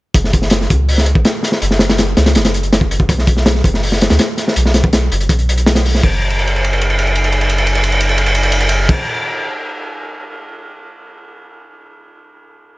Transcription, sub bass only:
0.14 0.68 F#1 loud
0.70 1.15 C#2 medium
1.15 1.24 A1 loud
1.62 2.16 F#1 loud
2.17 2.37 C#2 medium
2.36 3.08 F#1 loud
3.09 3.63 B1 loud
3.64 4.09 F#1 medium
4.10 4.19 D2 loud
4.56 5.10 B1 loud
5.12 5.31 F#1 medium
5.29 6.02 B1 loud
6.03 8.92 F#1 loud

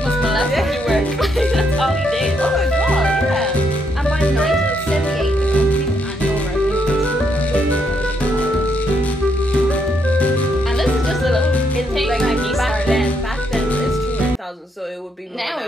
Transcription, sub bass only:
0.00 0.42 G1 loud
0.55 0.68 D2 medium
0.88 1.01 B1 medium
1.21 1.75 C2 loud
1.88 2.01 G2 medium
2.21 2.34 E2 medium
2.54 3.08 C2 loud
3.21 3.34 G2 medium
3.54 3.68 E2 medium
3.88 4.41 C2 loud
4.54 4.67 G2 loud
4.87 5.01 E2 medium
5.21 5.74 C2 loud
5.87 6.00 G2 loud
6.20 6.35 A1 medium
6.37 6.52 G1 medium
6.53 7.07 G1 loud
7.20 7.55 B1 medium
7.53 7.80 D2 medium
7.87 8.40 E1 loud
8.54 8.89 G1 medium
8.87 9.14 B1 medium
9.21 9.74 C2 loud
9.87 10.22 E2 medium
10.20 10.47 G2 medium
10.53 11.07 C2 loud
11.20 11.55 E2 medium
11.53 11.80 D2 medium
11.87 12.40 G1 medium
12.53 12.88 B1 medium
12.86 13.13 D2 medium
13.19 13.73 E1 medium
13.86 14.21 G1 medium
14.19 14.35 B1 medium

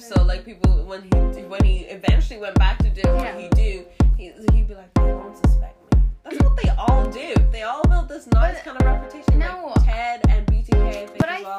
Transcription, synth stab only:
1.12 1.26 G#3 medium
1.12 1.26 C4 medium
1.12 1.26 F4 medium
1.12 1.26 C5 medium
3.04 3.18 G#3 medium
3.04 3.18 C4 medium
3.04 3.18 F4 medium
3.04 3.18 C5 medium
4.96 5.10 G#3 medium
4.96 5.10 C4 medium
4.96 5.10 F4 medium
4.96 5.10 C5 medium
6.88 7.02 G#3 medium
6.88 7.02 C4 medium
6.88 7.02 F4 medium
6.88 7.02 C5 medium
8.80 8.94 G#3 medium
8.80 8.94 C4 medium
8.80 8.94 F4 medium
8.80 8.94 C5 medium
10.72 10.86 G#3 medium
10.72 10.86 C4 medium
10.72 10.86 F4 medium
10.72 10.86 C5 medium

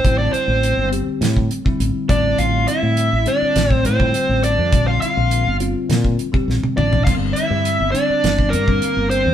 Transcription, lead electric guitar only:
0.00 0.18 C5 medium
0.18 0.32 D5 medium
0.33 0.88 C5 medium
2.10 2.39 D5 medium
2.39 2.66 F5 medium
2.68 3.28 E5 medium
3.28 3.74 D5 medium
3.74 3.86 C5 medium
3.86 4.44 C5 medium
4.44 4.87 D5 medium
4.88 5.00 F5 medium
5.01 5.56 F5 medium
6.77 7.04 D5 medium
7.04 7.13 F5 medium
7.33 7.91 E5 medium
7.92 8.53 D5 medium
8.50 9.10 A#4 medium
9.10 9.33 C5 medium

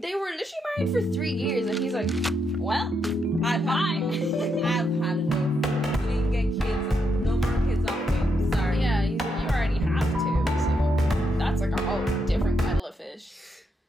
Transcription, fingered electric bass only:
5.95 6.47 G1 medium
6.59 6.75 F1 medium
6.80 muted fingered electric bass stroke soft
6.91 7.17 G1 medium
7.24 7.50 E1 medium
7.56 7.82 E1 medium
8.08 8.18 E1 medium
8.21 8.47 E1 medium
8.53 9.05 A1 medium
9.38 muted fingered electric bass stroke soft
9.49 9.75 G1 medium
9.82 10.08 D2 medium
10.15 muted fingered electric bass stroke soft
10.35 10.44 C2 medium
10.47 10.63 D2 medium
10.67 10.76 D2 medium
10.79 11.12 D2 medium
11.11 11.76 G1 medium
11.76 12.02 F1 medium
12.07 muted fingered electric bass stroke soft
12.28 12.38 G1 medium
12.40 12.66 E1 medium
12.73 12.80 E1 medium

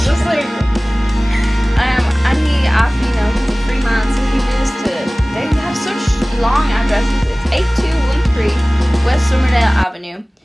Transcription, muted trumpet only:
0.08 0.39 G#4 loud
0.41 0.73 G#4 medium
0.76 1.15 G#4 medium
1.43 1.79 A#4 medium
1.77 2.13 C#5 medium
2.12 2.83 C5 medium
2.81 3.48 A#4 loud
3.49 3.80 A#4 loud
3.83 4.87 G#4 loud
4.85 5.54 A#4 medium
5.53 6.29 G#4 loud
6.56 7.53 A#4 loud
7.59 7.89 A#4 medium
7.92 8.28 A#4 medium
8.27 8.94 G#4 loud
8.95 9.64 G#4 loud
9.62 9.84 A#4 loud

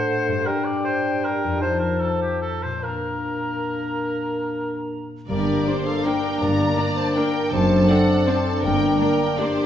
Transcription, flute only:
0.00 0.45 F#5 soft
0.46 1.63 G5 soft
1.61 2.53 A5 soft
2.83 5.07 A#5 soft
5.29 5.88 G4 medium
5.87 6.05 A4 soft
6.05 6.43 A#4 soft
6.42 6.98 D5 medium
6.97 7.18 C5 soft
7.17 7.51 A#4 soft
7.52 7.90 C5 medium
7.89 8.29 A4 soft
8.27 8.63 C5 soft
8.64 8.99 A#4 medium
9.00 9.40 A#4 soft
9.39 9.66 G4 medium

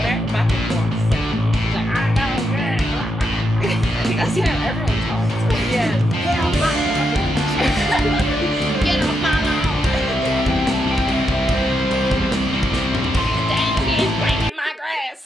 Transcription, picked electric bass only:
0.07 0.26 A1 medium
0.27 0.47 A1 medium
0.50 0.69 A#1 loud
0.69 0.89 A1 medium
0.91 1.10 A1 medium
1.12 1.31 D2 medium
1.32 1.52 A1 medium
1.54 1.73 A1 loud
1.74 1.94 A1 medium
1.94 2.14 A1 medium
2.16 2.36 A#1 loud
2.37 2.57 A1 medium
2.58 2.77 A1 medium
2.79 2.98 D2 loud
3.00 3.19 A1 medium
3.21 3.40 A1 medium
3.41 3.60 A1 medium
3.61 3.81 A1 medium
3.83 4.03 A#1 loud
4.05 4.24 A1 medium
4.25 4.44 A1 medium
4.46 4.65 D2 loud
4.66 4.86 A1 medium
4.88 5.07 A1 medium
5.08 5.28 A1 medium
5.29 5.48 A1 medium
5.50 5.69 A#1 medium
5.71 5.90 A1 medium
5.91 6.11 A1 medium
6.11 6.50 F2 medium
6.53 6.65 D2 loud
6.75 6.88 D2 medium
6.95 7.08 D2 medium
7.16 7.28 F2 loud
7.36 7.48 D2 loud
7.57 7.69 D2 medium
7.77 7.90 D2 loud
7.99 8.11 D2 medium
8.20 8.32 D2 loud
8.40 8.52 D2 medium
8.60 8.73 D2 medium
8.82 8.94 F2 loud
9.01 9.13 D2 loud
9.21 9.34 D2 medium
9.43 9.56 D2 medium
9.63 9.76 A#1 medium
9.84 9.97 C2 loud
10.04 10.17 C2 medium
10.26 10.38 C2 medium
10.46 10.59 E2 medium
10.67 10.79 C2 loud
10.86 10.99 C2 medium
11.08 11.21 C2 loud
11.28 11.41 C2 medium
11.49 11.62 C2 loud
11.68 11.82 C2 medium
11.91 12.04 C2 medium
12.11 12.24 E2 loud
12.32 12.45 C2 medium
12.53 12.66 C2 medium
12.73 12.85 C2 loud
12.92 13.06 A#1 medium
13.14 13.27 A1 loud
13.34 13.47 A1 medium
13.54 13.67 A1 medium
13.78 13.90 C2 loud
13.96 14.09 A1 loud
14.18 14.31 A1 loud
14.38 14.49 A1 loud

